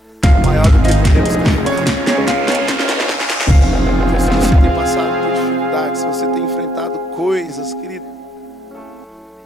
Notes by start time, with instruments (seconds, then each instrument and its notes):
0.23 wobble bass F1, ambient pad C4, supersaw synth C4 F4 G#4, grand piano F4 F5, kick, snare, closed hi-hat, riser
0.31 ambient pad G#4
0.44 detuned saw bass F1, brass ensemble F4 C5 F5, ambient pad G#5, closed hi-hat
0.55 detuned saw bass G#1
0.64 kick, snare, closed hi-hat
0.85 grand piano D#4 D#5, brass ensemble F4 C5 F5, closed hi-hat
0.88 closed hi-hat
0.91 closed hi-hat
0.98 ambient pad F5
1.05 kick, snare, closed hi-hat
1.16 wobble bass F1
1.25 closed hi-hat
1.46 kick, snare
1.57 detuned saw bass F1
1.66 grand piano C#4 C#5, closed hi-hat
1.77 closed hi-hat
1.87 ambient pad C#4, supersaw synth C#4 D#4, kick, snare, closed hi-hat
2.07 brass ensemble C#4 G#4 C#5, snare, closed hi-hat
2.18 wobble bass C#2
2.27 grand piano F4 F5, kick, snare, closed hi-hat
2.48 brass ensemble C#4 G#4 C#5, snare, closed hi-hat
2.52 closed hi-hat
2.55 closed hi-hat
2.68 kick, snare, closed hi-hat
2.79 wobble bass C#2, snare
2.89 snare, closed hi-hat
3.00 snare
3.09 kick, snare
3.20 detuned saw bass C#2, snare
3.30 snare, closed hi-hat
3.41 snare, closed hi-hat
3.50 wobble bass F1, ambient pad C4, supersaw synth C4 F4 G#4, brass ensemble F4 C5 F5, grand piano F5, kick, crash
3.57 ambient pad G#4
3.63 ambient pad F5
3.69 ambient pad G#5
4.32 snare
4.43 snare
4.52 kick